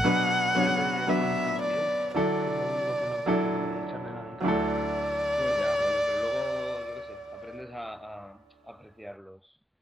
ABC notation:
X:1
M:4/4
L:1/8
Q:1/4=50
K:D
V:1 name="Erhu"
f2 e d d3 z | d8 |]
V:2 name="Grand piano"
[F,B,DB] [F,B,Dc] [F,B,DB]2 [F,DEA]2 [F,DEA]2 | [F,DEA]8 |]
V:3 name="Grand piano" clef=bass
B,,3 z D,3 z | D,,8 |]